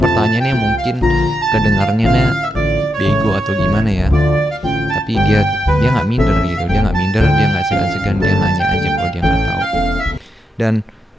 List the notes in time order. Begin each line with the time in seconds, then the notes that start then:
0.00 F2 C3 F3 A3 F4 A5
0.40 G5
0.51 C2 C3 F3 A3 F4
0.78 F5
1.01 A#1 A#2 D3 F3 A#3 F4 A#5
1.42 A5
1.52 F1 F2 D3 F3 A#3 F4
1.80 F5
2.03 A1 A2 D3 F3 A3 F4 F5
2.43 E5
2.55 A1 A2 D3 F3 A3 F4 D5
2.93 C#5
3.05 A1 A2 C#3 E3 A3 E4
3.58 E1 E2 C#3 E3 A3 E4
3.91 B1
3.98 C2
4.04 C#2
4.10 D2 D3 F3 A3 F4 D5
4.51 F5
4.63 A1 A2 D3 F3 A3 F4 G5
4.90 A5
5.14 G1 G2 D3 G3 B3 G4 G5
5.66 D2 D3 G3 B3 G4 B4
6.17 A1 A2 E3 A3 C4 A4 E5
6.57 F5
6.68 E1 E2 E3 A3 C4 A4 G5
6.94 A5
7.19 D2 D3 F3 A3 D4 A4 G5
7.71 A1 A2 F3 A3 D4 A4 F5
8.02 E1 E2
8.08 F1 F2
8.14 F#1 F#2
8.20 G1 G2 G3 A#3 D4 A4 A5
8.60 G5
8.71 D2 D3 G3 A#3 D4 A4
8.97 F5
9.22 A1 A2 E3 A3 C#4 A4 G5
9.61 F5
9.73 E1 E2 E3 A3 C#4 A4
9.99 E5
10.05 B1
10.11 C2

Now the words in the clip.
pertanyaannya mungkin kedengarnya bego atau gimana ya. Tapi dia dia nggak minder gitu. Dia nggak minder dia nggak segan-segan dia nanya aja kalau dia nggak tahu. Dan